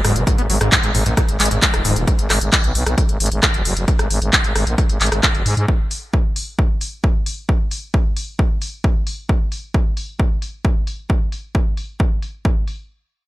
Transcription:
0.04 F#1 G#2, cross-stick, open hi-hat
0.16 F#1 B2, closed hi-hat
0.27 G#2, kick, closed hi-hat
0.38 G#1 B3, closed hi-hat
0.50 G#1 F#3, open hi-hat
0.61 G#1 G#2, cross-stick, closed hi-hat
0.72 kick, clap, closed hi-hat
0.83 G#1 G#2, closed hi-hat
0.95 G#1 G#2, open hi-hat
1.06 A#1 G#2, closed hi-hat
1.17 G#2, kick, cross-stick, closed hi-hat
1.29 G#1, closed hi-hat
1.40 G#1 G#3, clap, open hi-hat
1.45 closed hi-hat
1.51 G#1 G#2, closed hi-hat
1.62 kick, clap, closed hi-hat
1.74 D#1, cross-stick, closed hi-hat
1.85 D#1 G#2, open hi-hat
1.96 D#1 B2, closed hi-hat
2.08 kick, closed hi-hat
2.19 G#1, closed hi-hat
2.30 G#1, cross-stick, clap, open hi-hat
2.41 G#1, closed hi-hat
2.53 kick, clap, closed hi-hat
2.64 B1, closed hi-hat
2.75 B1, open hi-hat
2.86 B1, cross-stick, closed hi-hat
2.98 kick, closed hi-hat
3.09 G#1, closed hi-hat
3.20 G#1, open hi-hat
3.26 closed hi-hat
3.32 closed hi-hat
3.43 kick, cross-stick, clap, closed hi-hat
3.54 F#1, closed hi-hat
3.65 F#1, open hi-hat
3.77 F#1, closed hi-hat
3.88 kick, closed hi-hat
3.99 G#1, cross-stick, closed hi-hat
4.10 G#1, open hi-hat
4.22 G#1, closed hi-hat
4.33 kick, clap, closed hi-hat
4.44 G#1, closed hi-hat
4.56 G#1, cross-stick, open hi-hat
4.67 A#1, closed hi-hat
4.78 kick, closed hi-hat
4.89 G#1, closed hi-hat
5.01 G#1, clap, open hi-hat
5.06 closed hi-hat
5.12 G#1, cross-stick, closed hi-hat
5.23 kick, clap, closed hi-hat
5.35 F#1, closed hi-hat
5.46 G#2, open hi-hat
5.57 G#2, closed hi-hat
5.68 kick
5.91 open hi-hat
6.14 kick
6.36 open hi-hat
6.59 kick
6.81 open hi-hat
7.04 kick
7.26 open hi-hat
7.49 kick
7.71 open hi-hat
7.94 kick
8.17 open hi-hat
8.39 kick
8.62 open hi-hat
8.84 kick
9.07 open hi-hat
9.29 kick
9.52 open hi-hat
9.74 kick
9.97 open hi-hat
10.20 kick
10.42 open hi-hat
10.65 kick
10.87 open hi-hat
11.10 kick
11.32 open hi-hat
11.55 kick
11.77 open hi-hat
12.00 kick
12.22 open hi-hat
12.45 kick
12.68 open hi-hat

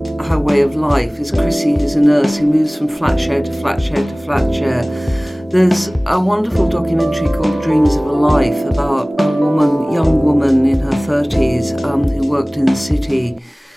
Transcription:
Already playing: D2 F3 A3 C4 E4
0.05 closed hi-hat, tambourine
0.30 kick, closed hi-hat
0.48 snare, closed hi-hat
0.89 kick, closed hi-hat, tambourine
1.32 G3 B3 D4, kick, closed hi-hat
1.38 E4
1.76 kick, closed hi-hat, tambourine
2.03 closed hi-hat
2.24 snare, closed hi-hat
2.64 closed hi-hat, tambourine
3.05 E2 G3 B3 C4 E4, kick, closed hi-hat
3.53 closed hi-hat, tambourine
3.78 kick, closed hi-hat
3.96 snare, closed hi-hat
4.34 F2 G3 A3, kick, tambourine
4.38 C4 E4, closed hi-hat
4.82 closed hi-hat
5.08 kick
5.24 closed hi-hat, tambourine
5.51 closed hi-hat
5.71 snare, closed hi-hat
5.95 kick
6.12 closed hi-hat, tambourine
6.51 D2 F3 A3
6.55 C4 E4, kick, closed hi-hat
6.99 D5, closed hi-hat, tambourine
7.25 C5, kick, closed hi-hat
7.42 B4, snare, closed hi-hat
7.70 A4
7.85 G4, kick, closed hi-hat, tambourine
8.14 F4
8.28 G3 B3 D4, kick, closed hi-hat
8.34 E4
8.71 kick, closed hi-hat, tambourine
8.98 closed hi-hat
9.18 D5, snare, closed hi-hat
9.42 B4
9.60 A4, closed hi-hat, tambourine
9.88 G4
10.03 E2 G3 B3 C4 E4, kick, closed hi-hat
10.48 closed hi-hat, tambourine
10.74 kick, closed hi-hat
10.91 snare, closed hi-hat
11.30 F2 G3 A3, kick, tambourine
11.34 C4 E4, closed hi-hat
11.78 closed hi-hat
12.04 kick
12.20 closed hi-hat, tambourine
12.47 closed hi-hat
12.67 snare, closed hi-hat
12.91 kick
13.08 snare, closed hi-hat, tambourine

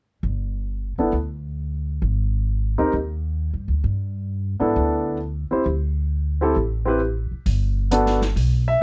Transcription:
0.23 G1
0.98 F#1 B3 D4 E4 A4
1.13 D2
2.02 G#1
2.78 D#2 C4 D#4 G4 A#4
2.93 D#2
3.54 G2
3.68 D2
3.84 G2
4.60 G#2 B3 D4 E4 A4
4.76 D2
5.51 C4 E4 G4 C5, muted upright bass stroke
5.66 D2
6.41 C4 E4 G4 A4
6.56 A1
6.85 C4 E4 G4 B4
7.31 muted upright bass stroke
7.46 G1, kick, open hi-hat
7.91 B3 D4 F#4 A4, closed hi-hat
8.06 snare
8.21 snare
8.36 B1, kick, open hi-hat
8.68 E5

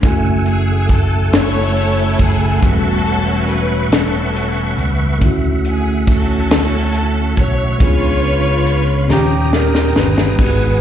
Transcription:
0.01 F#1 A3 C#4 E4 F#5 G#5 E6, kick, closed hi-hat
0.06 A3 F#4 G#5
0.46 G#4, closed hi-hat
0.89 A4, kick, closed hi-hat
1.33 F#1 E4 A4 C#5, snare, closed hi-hat
1.76 closed hi-hat
2.19 F#1 G#4, kick, closed hi-hat
2.59 E1 E3 A3 B3 C#4, kick, closed hi-hat
2.63 G3 C#4 F#4 A4 B4 E5 C#6
3.06 closed hi-hat
3.49 B4, closed hi-hat
3.92 E1 C#4 F#4 A4, snare, closed hi-hat
4.36 closed hi-hat
4.78 C#2, closed hi-hat
5.18 D2 D3 A3 C#4, kick, closed hi-hat
5.23 E4 F#4 E5
5.65 closed hi-hat
5.69 G#4
6.07 C#4 F#4, kick, closed hi-hat
6.11 A4
6.51 D2, snare, closed hi-hat
6.94 closed hi-hat
7.37 B1 C#5, kick, closed hi-hat
7.79 C#2 C#3 B3 C#4 D4 F4 B4 C#5 F5 B5, kick, closed hi-hat
7.83 G#4
8.23 closed hi-hat
8.67 closed hi-hat
9.08 D#2 A#2 D#3 C#4 D#4 G4 G5 A#5 D#6, snare
9.13 G4
9.53 A#4, snare
9.75 snare
9.95 G1 B4, snare
10.18 snare
10.34 G#2 G#3 B3 D#4, crash
10.39 G#1 B3 F#4 G4 F#5 G#5 D#6, kick
10.49 G#4

